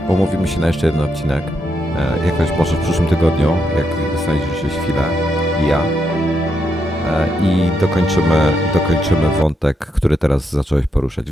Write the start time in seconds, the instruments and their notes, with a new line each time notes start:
Already playing: grand piano D2 A2 F3 F4 G4, double bass section D2, french horn section D3, cello section A3, violin section A4, clarinet D5, flute section F5
0.03 grand piano D2, viola section D3 F4, violin section F5
0.24 viola section F3 D4, violin section D5
0.31 grand piano A2
0.44 viola section D3 F4, violin section F5
0.57 grand piano F4
0.63 viola section F3 D4, violin section D5
0.83 viola section D3 F4, grand piano G4, violin section F5
1.03 viola section F3 D4, violin section D5
1.10 grand piano F4
1.23 viola section D3 F4, violin section F5
1.36 grand piano F3
1.42 harp E3, viola section F3 D4, violin section D5
1.48 harp G3
1.52 harp E4
1.57 harp D5
1.62 double bass section E2, grand piano E2, french horn section C#3, viola section G3 E4, cello section A4, violin section D5 A5, clarinet D5, flute section G5
1.87 grand piano B2
2.13 grand piano E4
2.38 grand piano F#4
2.64 grand piano E4
2.90 grand piano G3
3.14 grand piano E2, french horn section B3, cello section G4, violin section G5
3.40 grand piano B2
3.50 french horn section D4, cello section B4, violin section B5
3.65 grand piano E4
3.90 grand piano F#4
4.16 grand piano E4
4.40 grand piano G3
4.63 double bass section E2, grand piano E2, viola section G3 E4, french horn section D4, cello section B4, clarinet D5, violin section D5 B5, flute section G5
4.90 grand piano B2
5.15 grand piano E4
5.39 grand piano F#4
5.64 grand piano E4
5.88 grand piano G3
6.11 grand piano E2, french horn section G3, cello section E4, violin section E5
6.35 grand piano B2
6.47 french horn section A3, cello section F#4, violin section F#5
6.60 grand piano E4
6.85 grand piano F#4
7.09 grand piano E4
7.35 grand piano G3
7.41 harp G2
7.45 harp G3
7.50 harp D4
7.54 cello section A#4, harp D5
7.58 double bass section G2, grand piano G2, viola section G3 D4, french horn section D4, violin section D5 A#5, clarinet D5
7.84 grand piano D3
8.08 grand piano D4
8.32 grand piano E4
8.81 grand piano G3
9.05 grand piano G2, french horn section G3, cello section E4, violin section E5
9.32 grand piano D3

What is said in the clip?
Umówimy się na jeszcze jeden odcinek. E, jakoś może w przyszłym tygodniu, jak znajdziesz gdzieś chwilę i ja. E, I dokończymy, dokończymy wątek, który teraz zacząłeś poruszać.